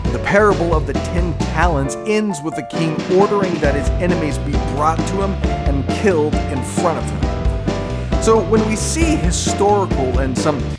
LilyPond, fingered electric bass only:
\new Staff \with { instrumentName = "Fingered electric bass" } { \clef bass \time 4/4 \key e \dorian \tempo 4 = 134 fis,,8 r16 fis,,16 a,,8 fis,,8 e,,8. fis,,16 b,,8 cis,8 | r1 | e,,8 g,,4 b,,8 g,,8. a,,8. cis,8 | d,8 f,4 a,8 f,8. g,8. d,8 |
e,,8 g,,4 b,,8 g,,8. a,,8. cis,8 | d,8 f,4 a,8 f,8. g,8. d,8 | }